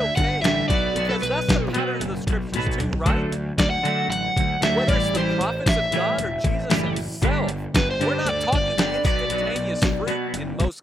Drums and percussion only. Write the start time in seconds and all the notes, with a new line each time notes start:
0.17 kick, closed hi-hat
0.44 snare, closed hi-hat
0.70 kick, closed hi-hat
0.96 closed hi-hat
1.23 closed hi-hat
1.49 kick, snare, closed hi-hat
1.74 closed hi-hat
2.01 closed hi-hat
2.27 kick, closed hi-hat
2.54 closed hi-hat, high tom
2.67 kick
2.80 closed hi-hat, mid tom
2.93 floor tom
3.06 kick, closed hi-hat
3.32 closed hi-hat
3.58 kick, snare, closed hi-hat
3.85 closed hi-hat
4.12 closed hi-hat
4.36 kick, closed hi-hat
4.62 snare, closed hi-hat
4.88 kick, closed hi-hat
5.15 closed hi-hat
5.41 closed hi-hat
5.66 kick, snare, closed hi-hat
5.92 closed hi-hat
6.18 closed hi-hat
6.44 kick, closed hi-hat
6.70 snare, closed hi-hat
6.96 closed hi-hat
7.22 kick, closed hi-hat
7.49 closed hi-hat
7.74 kick, snare, closed hi-hat
8.01 closed hi-hat
8.26 closed hi-hat
8.52 kick, closed hi-hat
8.78 snare, closed hi-hat
9.05 kick, closed hi-hat
9.30 closed hi-hat
9.56 closed hi-hat
9.82 kick, snare, closed hi-hat
10.08 closed hi-hat
10.34 closed hi-hat
10.60 kick, snare, closed hi-hat